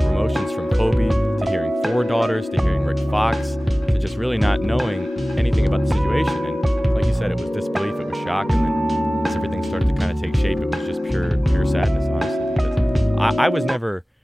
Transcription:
Already playing: C#2 B3 D#4 E4 F#4 C#5
0.00 D#5, closed hi-hat
0.35 C#5, cross-stick, closed hi-hat
0.71 B4, kick, closed hi-hat
0.92 B1 B3 D#4 E4, kick
0.96 F#4 C#5
1.10 G#1 C#5, kick, closed hi-hat
1.41 B3 D#5
1.46 C#4 E4 F#4 E5, closed hi-hat
1.50 C#5
1.84 B4, cross-stick, closed hi-hat
2.21 D#5, closed hi-hat
2.57 C#2 C#5, kick, closed hi-hat
2.97 closed hi-hat
3.33 cross-stick, closed hi-hat
3.67 kick, closed hi-hat
3.89 B1, kick
4.07 closed hi-hat
4.38 B3 D#4 E4, kick, closed hi-hat
4.44 F#4 C#5
4.64 C#2
4.79 cross-stick, closed hi-hat
5.16 C2, open hi-hat
5.38 kick
5.51 C#2 E3 B3 D#4 E4 F#4, kick, closed hi-hat
5.55 F#4 C#5
5.91 B4, kick, closed hi-hat
6.28 cross-stick, closed hi-hat
6.63 C#5, kick, closed hi-hat
6.84 B1 B3 D#4 E4, kick
6.88 F#4 C#5
7.01 A#1 D3 G#3 A#3, kick, closed hi-hat
7.33 A#3 D4 F#4
7.38 G#4 B4, closed hi-hat
7.46 A#4
7.75 D5, cross-stick, closed hi-hat
8.12 A#4, closed hi-hat
8.47 D#2 D#3 A3 C#4 D#4 A4, kick
8.51 F#4 C#5, closed hi-hat
8.90 closed hi-hat
9.25 cross-stick, closed hi-hat
9.63 closed hi-hat
9.81 C#2, kick
9.97 D2 E3 C4 D4, closed hi-hat
10.31 A3 D4 E4, kick, closed hi-hat
10.36 F#4 C5
10.57 D2
10.72 cross-stick, closed hi-hat
11.09 C2, closed hi-hat
11.31 kick
11.43 C#2 E3 B3 C#4 E4, kick
11.47 F#4 C#5, closed hi-hat
11.83 E5, kick, closed hi-hat
12.21 cross-stick, closed hi-hat
12.56 D#5, kick, closed hi-hat
12.76 B1 B3 D#4 E4, kick
12.81 F#4 C#5
12.95 G#1, kick, closed hi-hat
13.29 B3 D#4 E4, closed hi-hat
13.34 F#4 C#5
13.68 B4, cross-stick, closed hi-hat

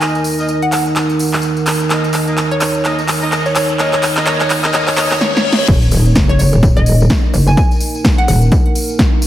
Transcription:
Already playing: D#3 D#4 A#4, riser
0.01 A#3 D#4 A#4 D#5 G#5, clap, closed hi-hat, tambourine
0.15 closed hi-hat, tambourine
0.24 open hi-hat, tambourine
0.39 A#3 D#4 A#4 D#5, closed hi-hat, tambourine
0.49 closed hi-hat, tambourine
0.62 F#5, closed hi-hat
0.72 F#5, clap, open hi-hat, tambourine
0.86 closed hi-hat, tambourine
0.96 clap, closed hi-hat, tambourine
1.09 closed hi-hat, tambourine
1.19 open hi-hat, tambourine
1.33 clap, tambourine
1.42 closed hi-hat, tambourine
1.57 closed hi-hat, tambourine
1.66 clap, open hi-hat, tambourine
1.80 closed hi-hat, tambourine
1.90 A#3 D#4 A#4 D#5, clap, closed hi-hat, tambourine
2.04 closed hi-hat, tambourine
2.13 clap, open hi-hat, tambourine
2.27 A#3 D#4 A#4 D#5, tambourine
2.38 clap, closed hi-hat, tambourine
2.51 C#5, closed hi-hat
2.60 C#5, clap, open hi-hat, tambourine
2.75 closed hi-hat, tambourine
2.85 A#3 D#4 A#4 D#5, clap, closed hi-hat, tambourine
2.99 closed hi-hat, tambourine
3.08 clap, open hi-hat, tambourine
3.22 A#3 D#4 A#4 D#5, tambourine
3.32 clap, closed hi-hat, tambourine
3.46 C#5, closed hi-hat, tambourine
3.55 C#5, clap, open hi-hat, tambourine
3.69 tambourine
3.79 A#3 D#4 A#4 C#5 D#5, clap, closed hi-hat, tambourine
3.93 C#5, clap, closed hi-hat, tambourine
4.03 clap, open hi-hat, tambourine
4.17 A#3 D#4 A#4 D#5, clap, tambourine
4.26 A#3 D#4 A#4 C#5 D#5, clap, closed hi-hat, tambourine
4.40 C#5, clap, closed hi-hat, tambourine
4.50 clap, open hi-hat, tambourine
4.64 A#3 D#4 A#4 D#5, clap, tambourine
4.73 A#3 D#4 A#4 C#5 D#5, clap, closed hi-hat, tambourine, reverse cymbal
4.87 C#5, clap, open hi-hat, tambourine
4.97 A#3 D#4 A#4 C#5 D#5, clap, open hi-hat, tambourine
5.11 C#5, clap, tambourine
5.21 C#5, snare
5.35 C#5, snare
5.45 C#5
5.53 snare
5.58 C#5
5.68 D#1 A#3 D#4 A#4, kick, closed hi-hat, crash, tambourine, impact
5.82 closed hi-hat, tambourine
5.91 D#1, open hi-hat, tambourine
6.06 closed hi-hat, tambourine
6.15 kick, snare, closed hi-hat, tambourine
6.29 C#5, closed hi-hat
6.39 C#5, open hi-hat, tambourine
6.53 D#1, closed hi-hat, tambourine
6.63 kick, closed hi-hat, tambourine
6.77 D#1 D#5, closed hi-hat
6.86 open hi-hat, tambourine
7.00 closed hi-hat, tambourine
7.10 kick, snare, closed hi-hat, tambourine
7.34 F#1, open hi-hat, tambourine
7.47 G#5, closed hi-hat, tambourine
7.57 G#5, kick, closed hi-hat, tambourine
7.71 closed hi-hat, tambourine
7.80 open hi-hat, tambourine
7.95 closed hi-hat, tambourine
8.05 kick, snare, closed hi-hat, tambourine
8.18 F#5, closed hi-hat
8.28 D#1 F#5, open hi-hat, tambourine
8.42 closed hi-hat, tambourine
8.51 kick, closed hi-hat, tambourine
8.66 closed hi-hat
8.75 open hi-hat, tambourine
8.89 closed hi-hat, tambourine
8.99 kick, snare, closed hi-hat, tambourine
9.22 open hi-hat, tambourine

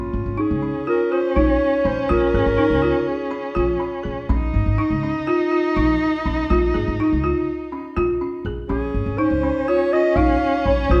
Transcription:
Already playing: C#4 F4
0.13 G#1
0.26 G#1
0.38 D#4 G#4
0.51 C#2
0.62 C#4
0.87 F4 A#4
1.12 F4 C5
1.36 A#1 D#4 C#5
1.85 A#1 C#4 C5
2.02 C5
2.09 A#1 F4 A#4
2.34 G#1 G#4
2.46 G#1
2.58 D#4
2.70 C#2
2.82 F4
3.09 G#4
3.31 C#4
3.55 A#1 F4
3.79 C#4
4.03 A#1 G#4
4.28 A#1 C#4 D#4
4.54 G#1
4.66 G#1
4.78 D#4
4.90 C#2
5.03 C#4
5.27 F4
5.52 F4
5.76 A#1 D#4
6.25 A#1 C#4
6.50 A#1 F4
6.74 G#1 G#4
6.88 G#1
7.00 D#4
7.12 C#2
7.24 F4
7.72 C#4
7.97 A#1 F4
8.21 C#4
8.45 A#1 G#4
8.69 A#1 C#4 G#4
8.94 G#1
9.06 G#1
9.18 D#4 C5
9.31 C#2
9.43 C#4
9.68 F4 C#5
9.93 F4 D#5
10.16 A#1 D#4 F5
10.66 A#1 C#4 C#5
10.90 A#1 F4 C5

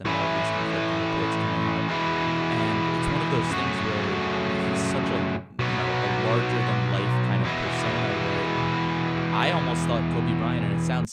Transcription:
0.05 A2 E3 A3 C#4 E4
1.89 E2 B2 E3 G#3 B3 E4
3.51 F#2 C#3 F#3 A3 C#4 F#4
5.59 B2 F#3 B3 D#4 F#4
7.44 E2 B2 E3 G#3 B3 E4

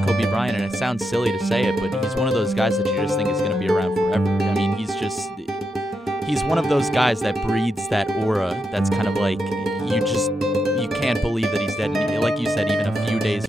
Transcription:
Already playing: G2
0.07 D5
0.23 D5
0.34 G3
0.48 D5
0.59 D5
0.73 D5
1.01 A#4
1.13 A#4
1.26 A#4
1.40 G3
1.51 A#4
1.63 A#4
1.77 A#4
1.92 C3
2.03 C5
2.17 C5
2.31 C5
2.45 G3
2.58 C5
2.70 C5
2.85 C5
2.97 D3
3.09 C5
3.25 C5
3.39 C5
3.52 F#3
3.69 A4
3.82 A4
3.96 A4
4.13 G2
4.25 G4
4.40 G4
4.56 G4
4.72 A#3
4.88 G4
5.02 G4
5.17 G4
5.48 G4
5.61 G4
5.75 G4
5.92 A#3
6.07 G4
6.22 G4
6.36 G4
6.50 D3
6.64 G4
6.80 G4
6.93 G4
7.08 A#3
7.21 G4
7.35 G4
7.48 G4
7.77 G4
7.92 G4
8.08 G4
8.21 A#3
8.35 G4
8.51 G4
8.64 G4
8.76 G2
8.91 A#4
9.03 A#4
9.15 A#4
9.39 A#4
9.51 A#4
9.66 A#4
9.79 D3
9.90 C5
10.01 C5
10.14 C5
10.41 C5
10.55 C5
10.65 C5
10.78 A#3
10.91 D5
11.02 D5
11.15 D5
11.43 D5
11.55 D5
11.68 D5
11.82 D3
11.95 D#5
12.08 D#5
12.22 D#5
12.46 D#5
12.57 D#5
12.69 D#5
12.84 A2
12.95 D5
13.07 D5
13.21 D5

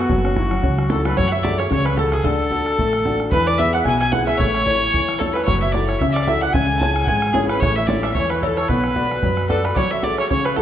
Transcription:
Already playing: F#4
0.00 F#4
0.09 F#1 F#3, bodhran
0.24 C#4, bodhran
0.35 E4, bodhran
0.51 F#3, bodhran
0.63 C#2 C#4, bodhran
0.78 F#3, bodhran
0.90 E4 A4, bodhran
1.05 F#3 B4, bodhran
1.17 F#2 F#3 C#5, bodhran
1.27 E5 F#5
1.31 E5
1.43 F#4 G#4 A4 D5, bodhran
1.52 bodhran
1.58 C#5, bodhran
1.70 C#2 C#3 C#5, bodhran
1.85 B4, bodhran
1.97 F#4 G#4 A4, bodhran
2.05 bodhran
2.12 G#4, bodhran
2.24 D2 D3 A4, bodhran
2.51 D4 F#4 A4, bodhran
2.59 bodhran
2.66 bodhran
2.78 A1 A3, bodhran
2.93 bodhran
3.05 D4 F#4 A4, bodhran
3.13 bodhran
3.20 bodhran
3.31 E2 E3 B4, bodhran
3.46 D5
3.58 B3 E4 G#4 E5, bodhran
3.66 bodhran
3.73 F#5, bodhran
3.85 B1 B2 G#5, bodhran
3.99 G#5, bodhran
4.12 B3 E4 G#4 F#5, bodhran
4.20 bodhran
4.27 E5, bodhran
4.38 A1 A3 C#5, bodhran
4.54 bodhran
4.66 E4 A4 C#5, bodhran
4.94 E2 E3, bodhran
5.08 bodhran
5.18 E4 A4 C#5, bodhran
5.29 bodhran
5.33 B4, bodhran
5.45 F#1 F#3 C#5, bodhran
5.60 E5
5.72 E4 F#4 A4 D5, bodhran
5.86 C#5, bodhran
5.99 C#2 C#3 E5, bodhran
6.11 D5 E5
6.16 D5, bodhran
6.24 E4 F#4 A4 E5, bodhran
6.28 E5
6.35 bodhran
6.41 F#5, bodhran
6.53 C#2 C#3 G#5, bodhran
6.77 C#4 E4 G#4 G#5 A5, bodhran
6.83 G#5
6.96 bodhran
7.04 G#1 F#5 G#5, bodhran
7.08 G#3 G#5
7.22 bodhran
7.33 C#4 E4 G#4, bodhran
7.42 bodhran
7.48 B4, bodhran
7.60 A1 A3 C#5, bodhran
7.75 E5
7.86 E4 A4 C#5 D5 E5, bodhran
7.96 bodhran
8.03 E5, bodhran
8.14 E2 E3 C#5, bodhran
8.30 B4, bodhran
8.42 E4 A4 C#5, bodhran
8.50 bodhran
8.57 C#5, bodhran
8.68 B1 B3 B4, bodhran
8.84 bodhran
8.96 F#4 B4 D5, bodhran
9.04 bodhran
9.11 bodhran
9.23 F#2 F#3, bodhran
9.37 bodhran
9.48 F#4 A4 B4 D5, bodhran
9.57 bodhran
9.64 B4, bodhran
9.74 F#3 C#5 D5, bodhran
9.91 E5
10.03 F#4 G#4 A4 D5, bodhran
10.11 bodhran
10.18 C#5, bodhran
10.30 C#3 C#5, bodhran
10.45 B4, bodhran
10.56 F#4 G#4 A4, bodhran

